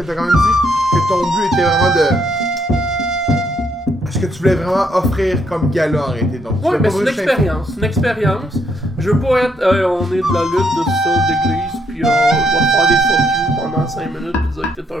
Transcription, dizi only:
0.28 F6
0.35 D6
0.64 C6
1.23 A#5
1.53 G5
2.12 F5
2.71 F5
10.22 D6
10.30 C6
10.52 C6
10.57 A#5
10.82 A#5
10.87 G5
12.03 F5
12.31 G5

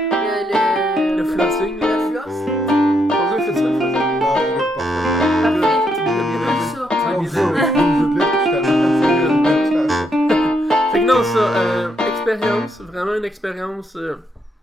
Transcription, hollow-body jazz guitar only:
Already playing: E4
0.12 G4
0.55 A4
0.76 G4
0.96 D#4
1.39 F4
1.81 D#4
2.47 C4
2.70 D4
3.14 G4
3.38 F4
3.56 D#4
3.80 F4
4.00 G4
4.21 A4
4.40 A#4
4.59 C5
5.05 C4
5.22 D#4
5.44 D#4
5.63 A4
5.87 G4
5.91 G4
5.98 G4
6.06 F4
7.57 C4
7.75 D4
8.21 G4
8.27 G4
8.33 G4
8.46 F4
8.68 D#4
9.09 F4
9.29 D4
9.50 D#4
9.71 D#4
10.12 D4
10.30 D#4
10.70 A4
10.95 F4
11.15 A#4

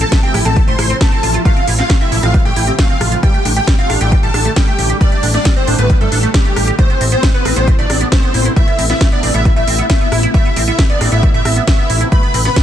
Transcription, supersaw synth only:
0.01 A4 A5
0.23 G4 G5
0.45 A4 A5
0.68 C5 C6
1.01 A4 A5
1.45 F4 F5
1.79 F4 F5
2.01 E4 E5
2.23 F4 F5
2.45 G4 G5
2.79 F4 F5
3.23 G4 G5
3.56 G4 G5
3.79 F4 F5
4.01 G4 G5
4.23 A4 A5
4.56 G4 G5
5.01 D4 D5
5.34 D4 D5
5.56 C4 C5
5.79 B3 B4
6.01 A3 A4
6.34 G3 G4
6.79 C4 C5
7.12 C4 C5
7.34 B3 B4
7.56 C4 C5
7.79 D4 D5
8.12 C4 C5
8.56 E4 E5
8.90 E4 E5
9.12 D4 D5
9.34 E4 E5
9.56 E4 E5
9.90 E4 E5
10.34 E4 E5
10.67 E4 E5
10.90 D4 D5
11.12 E4 E5
11.34 E4 E5
11.67 E4 E5
12.12 B4 B5
12.45 B4 B5

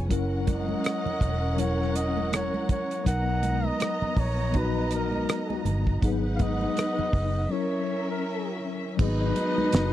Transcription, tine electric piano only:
Already playing: F3 B3 C#4 G#4
0.09 F#3 C#4 E4 A#4
1.56 F#3 C#4 E4
1.60 A#4
3.04 F#3 B3 D#4
3.08 A#4
4.52 F#3 B3 D#4 F#4
6.01 F#3 A#3 D#4 G#4
6.08 B3
7.49 F#3 C#4 E4 A#4
8.97 F#3 A#3 D#4 G#4
9.05 B3

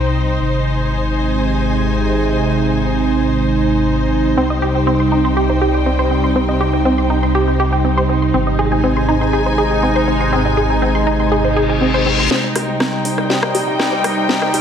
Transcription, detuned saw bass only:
Already playing: C2
0.41 G#1
4.37 C2
8.34 G#1
12.56 C2
13.05 C2
13.55 A#1
14.04 C2
14.54 C2

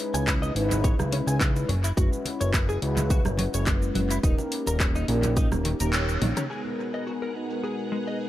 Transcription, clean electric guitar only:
0.14 G#5
0.28 B4
0.42 D#5
0.84 C#5
1.13 C#4
1.27 G#5
1.69 F#3
1.84 E4
1.97 F#4
2.41 C#5
2.54 E4
2.69 G#4
3.11 F#4
3.38 F#3
3.54 C#5
3.95 F#3
4.11 E4
4.24 D#4
4.67 A#4
4.81 C#4
4.96 D#4
5.37 D#4
5.65 D#3
5.80 A#4
6.22 D#3
6.37 C#4
6.50 G#4
6.94 D#5
7.07 F#4
7.22 A#4
7.64 G#4
7.92 G#3
8.07 D#5

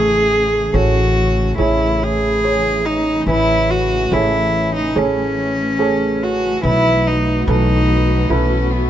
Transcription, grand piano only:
Already playing: A3
0.73 G#4 A4 C#5
1.58 E4 G#4 C#5
2.44 G#4 C#5
3.28 E3
4.12 G#4 A4 C#5
4.96 G#4 A4 C#5
5.79 G#4 A4 C#5
6.63 B3
7.48 E3 A4 B4
8.30 E4 A4 B4

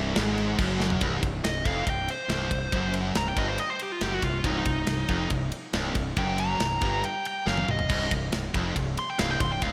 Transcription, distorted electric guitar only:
Already playing: C2
0.17 G#2
0.60 F#2
1.02 C2
1.22 C2
1.44 C2
1.65 F2
1.87 C2
2.29 C2
2.51 C2
2.72 F#2
3.15 C2
3.37 G2
4.01 F#2
4.22 C2
4.44 C2
4.66 C2
4.88 C2
5.08 F2
5.30 C2
5.74 C2
5.95 C2
6.17 F#2
6.61 C2
6.82 G2
7.47 F#2
7.68 C2
7.89 C2
8.11 C2
8.32 C2
8.54 F2
8.76 C2
9.19 C2
9.40 C2
9.62 C#2

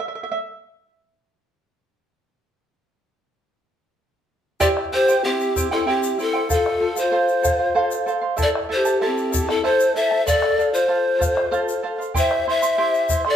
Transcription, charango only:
0.08 E5
0.15 E5
0.23 E5
0.32 E5
4.60 E4 G4 C5 E5 G5
4.92 E4 C5 E5 G5
5.09 E4 C5 G5
5.25 E4 G4 C5 E5 G5
5.56 E4 C5 E5 G5
5.71 E4 C5 G5
5.87 E4 G4 C5 E5 G5
6.18 E4 C5 E5 G5
6.33 E4 C5 G5
6.49 A4 C5 F5
6.80 A4 C5 F5
6.96 C5 F5
7.12 A4 C5 F5
7.42 A4 C5 F5
7.59 C5 F5
7.75 A4 C5 F5
8.06 A4 C5 F5
8.21 C5 F5
8.37 E4 A4 C5 E5 A5
8.69 E4 A4 E5 A5
8.85 E4 A4 A5
9.01 E4 A4 C5 E5 A5
9.32 E4 A4 E5 A5
9.49 E4 A4 A5
9.64 E4 A4 C5 E5 A5
9.95 E4 A4 E5 A5
10.11 E4 A4 A5
10.27 A4 C5 F5
10.58 A4 C5 F5
10.73 C5 F5
10.88 A4 C5 F5
11.19 A4 C5 F5
11.35 C5 F5
11.51 A4 C5 F5
11.83 A4 C5 F5
11.98 C5 F5
12.14 E4 G4 C5 E5 C6
12.47 E4 C5 E5 C6
12.62 E4 E5 C6
12.78 E4 G4 C5 E5 C6
13.10 E4 C5 E5 C6
13.26 E4 E5 C6

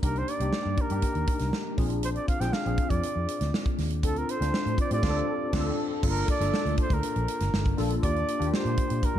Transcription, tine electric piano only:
Already playing: A#3 D4 D#4 G4
0.02 A#3 D4 D#4 G4
0.40 A#3 D4 D#4 G4
0.90 A#3 D4 D#4 G4
1.78 C4 D4 F4 G#4
2.40 C4 D4 F4 G#4
2.66 C4 D4 F4 G#4
4.03 C4 D4 F4 A4
4.40 C4 D4 F4 C5
4.90 C4 D4 F4 G4
4.98 A4
5.02 C4 D4 F4
5.10 A4
5.53 C4 D4 F4
5.60 A4
6.03 A#3 D4 F4 A4
6.40 A#3 D4 F4 A4
7.77 A#3 D4 F4 A4
8.03 A#3 D4 F4 G4
8.39 A#3 D4 F4 G4

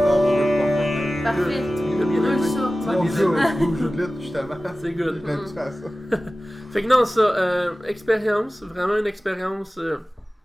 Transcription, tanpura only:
Already playing: D2 A2 D3
0.15 D3
0.66 D3
1.16 D2
1.67 A2

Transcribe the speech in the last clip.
Non, mon gars, je joue pas à Fortnite. Good. Parfait. Tu l'as bien Brûle ça. Tu Mon gars, je joue de lutte, justement. C'est good. Je à ça. Fait que non, ça, euh, expérience, vraiment une expérience euh,